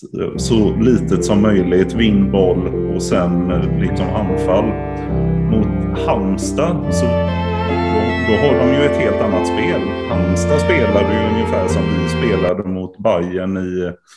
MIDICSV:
0, 0, Header, 1, 5, 480
1, 0, Start_track
1, 0, Key_signature, -1, "major"
1, 0, Tempo, 806452
1, 215, Time_signature, 4, 2, 24, 8
1, 1170, Tempo, 780234
1, 3090, Tempo, 887574
1, 4050, Tempo, 839161
1, 4530, Tempo, 798935
1, 7406, End_track
2, 0, Start_track
2, 0, Title_t, "Violin"
2, 0, Program_c, 0, 40
2, 4047, Note_on_c, 0, 74, 50
2, 4291, Note_on_c, 0, 72, 39
2, 4299, Note_off_c, 0, 74, 0
2, 4525, Note_on_c, 0, 77, 40
2, 4534, Note_off_c, 0, 72, 0
2, 4763, Note_on_c, 0, 76, 45
2, 4772, Note_off_c, 0, 77, 0
2, 4999, Note_on_c, 0, 74, 45
2, 5008, Note_off_c, 0, 76, 0
2, 5493, Note_off_c, 0, 74, 0
2, 5502, Note_on_c, 0, 72, 41
2, 5975, Note_on_c, 0, 74, 51
2, 5984, Note_off_c, 0, 72, 0
2, 6680, Note_on_c, 0, 70, 44
2, 6689, Note_off_c, 0, 74, 0
2, 6930, Note_on_c, 0, 72, 48
2, 6939, Note_off_c, 0, 70, 0
2, 7406, Note_off_c, 0, 72, 0
2, 7406, End_track
3, 0, Start_track
3, 0, Title_t, "Viola"
3, 0, Program_c, 1, 41
3, 4042, Note_on_c, 1, 69, 44
3, 5008, Note_on_c, 1, 65, 33
3, 5017, Note_off_c, 1, 69, 0
3, 5247, Note_off_c, 1, 65, 0
3, 5251, Note_on_c, 1, 67, 33
3, 5496, Note_on_c, 1, 69, 40
3, 5505, Note_off_c, 1, 67, 0
3, 5740, Note_on_c, 1, 67, 36
3, 5749, Note_off_c, 1, 69, 0
3, 5976, Note_on_c, 1, 65, 36
3, 5985, Note_off_c, 1, 67, 0
3, 6207, Note_on_c, 1, 70, 37
3, 6216, Note_off_c, 1, 65, 0
3, 6445, Note_on_c, 1, 69, 41
3, 6454, Note_off_c, 1, 70, 0
3, 6925, Note_on_c, 1, 67, 42
3, 6934, Note_off_c, 1, 69, 0
3, 7406, Note_off_c, 1, 67, 0
3, 7406, End_track
4, 0, Start_track
4, 0, Title_t, "Grand piano"
4, 0, Program_c, 2, 0
4, 213, Note_on_c, 2, 36, 29
4, 324, Control_c, 2, 64, 127
4, 451, Note_on_c, 2, 48, 21
4, 693, Note_on_c, 2, 65, 22
4, 697, Note_on_c, 2, 69, 24
4, 835, Note_off_c, 2, 48, 0
4, 907, Note_off_c, 2, 65, 0
4, 909, Note_off_c, 2, 69, 0
4, 932, Note_on_c, 2, 60, 20
4, 1145, Note_off_c, 2, 36, 0
4, 1161, Note_on_c, 2, 36, 26
4, 1316, Note_off_c, 2, 60, 0
4, 1405, Note_on_c, 2, 48, 22
4, 1639, Note_on_c, 2, 65, 24
4, 1641, Note_on_c, 2, 69, 25
4, 1787, Note_off_c, 2, 48, 0
4, 1853, Note_off_c, 2, 65, 0
4, 1854, Note_off_c, 2, 69, 0
4, 1883, Note_on_c, 2, 60, 27
4, 2086, Note_off_c, 2, 36, 0
4, 2112, Note_on_c, 2, 36, 37
4, 2115, Note_off_c, 2, 60, 0
4, 2126, Control_c, 2, 64, 0
4, 2238, Control_c, 2, 64, 127
4, 2356, Note_on_c, 2, 43, 29
4, 2599, Note_on_c, 2, 64, 30
4, 2599, Note_on_c, 2, 70, 32
4, 2743, Note_off_c, 2, 43, 0
4, 2816, Note_off_c, 2, 64, 0
4, 2816, Note_off_c, 2, 70, 0
4, 2842, Note_on_c, 2, 62, 30
4, 3063, Note_off_c, 2, 36, 0
4, 3093, Note_on_c, 2, 36, 37
4, 3227, Note_off_c, 2, 62, 0
4, 3321, Note_on_c, 2, 43, 31
4, 3563, Note_on_c, 2, 64, 32
4, 3564, Note_on_c, 2, 70, 36
4, 3704, Note_off_c, 2, 43, 0
4, 3787, Note_off_c, 2, 64, 0
4, 3787, Note_off_c, 2, 70, 0
4, 3812, Note_on_c, 2, 62, 26
4, 4029, Note_off_c, 2, 36, 0
4, 4052, Note_off_c, 2, 62, 0
4, 4056, Note_on_c, 2, 41, 33
4, 4059, Control_c, 2, 64, 0
4, 4164, Control_c, 2, 64, 127
4, 4518, Note_off_c, 2, 41, 0
4, 4531, Note_on_c, 2, 60, 25
4, 4531, Note_on_c, 2, 65, 23
4, 4538, Note_on_c, 2, 69, 27
4, 4987, Note_off_c, 2, 60, 0
4, 4987, Note_off_c, 2, 65, 0
4, 4990, Note_off_c, 2, 69, 0
4, 5017, Note_on_c, 2, 60, 27
4, 5018, Note_on_c, 2, 65, 25
4, 5022, Note_on_c, 2, 69, 26
4, 5477, Note_off_c, 2, 60, 0
4, 5478, Note_off_c, 2, 65, 0
4, 5480, Note_off_c, 2, 69, 0
4, 5502, Note_on_c, 2, 60, 25
4, 5503, Note_on_c, 2, 65, 23
4, 5505, Note_on_c, 2, 69, 25
4, 5956, Note_off_c, 2, 60, 0
4, 5957, Note_off_c, 2, 65, 0
4, 5958, Note_off_c, 2, 69, 0
4, 5980, Note_on_c, 2, 41, 37
4, 5989, Control_c, 2, 64, 0
4, 6080, Control_c, 2, 64, 127
4, 6433, Note_off_c, 2, 41, 0
4, 6448, Note_on_c, 2, 58, 27
4, 6454, Note_on_c, 2, 62, 24
4, 6455, Note_on_c, 2, 67, 27
4, 6900, Note_off_c, 2, 58, 0
4, 6903, Note_off_c, 2, 62, 0
4, 6904, Note_off_c, 2, 67, 0
4, 6925, Note_on_c, 2, 40, 31
4, 6934, Control_c, 2, 64, 0
4, 7029, Control_c, 2, 64, 127
4, 7393, Note_off_c, 2, 40, 0
4, 7406, End_track
5, 0, Start_track
5, 0, Title_t, "Cello"
5, 0, Program_c, 3, 42
5, 203, Note_on_c, 3, 53, 28
5, 447, Note_on_c, 3, 52, 28
5, 456, Note_off_c, 3, 53, 0
5, 685, Note_on_c, 3, 53, 26
5, 694, Note_off_c, 3, 52, 0
5, 1164, Note_on_c, 3, 55, 27
5, 1173, Note_off_c, 3, 53, 0
5, 1405, Note_on_c, 3, 53, 30
5, 1414, Note_off_c, 3, 55, 0
5, 1629, Note_off_c, 3, 53, 0
5, 1632, Note_on_c, 3, 53, 30
5, 2108, Note_on_c, 3, 52, 37
5, 2117, Note_off_c, 3, 53, 0
5, 2345, Note_off_c, 3, 52, 0
5, 2348, Note_on_c, 3, 50, 39
5, 3076, Note_on_c, 3, 52, 44
5, 3086, Note_off_c, 3, 50, 0
5, 3306, Note_on_c, 3, 53, 42
5, 3314, Note_off_c, 3, 52, 0
5, 3554, Note_on_c, 3, 55, 40
5, 3562, Note_off_c, 3, 53, 0
5, 3931, Note_off_c, 3, 55, 0
5, 4054, Note_on_c, 3, 57, 33
5, 5957, Note_off_c, 3, 57, 0
5, 5983, Note_on_c, 3, 58, 32
5, 7406, Note_off_c, 3, 58, 0
5, 7406, End_track
0, 0, End_of_file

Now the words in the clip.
eh, så litet som möjligt, vinn boll och sen eh, liksom anfall. mot Halmstad så då, då har de ju ett helt annat spel. Halmstad spelade ju ungefär som vi spelade mot Bayern i,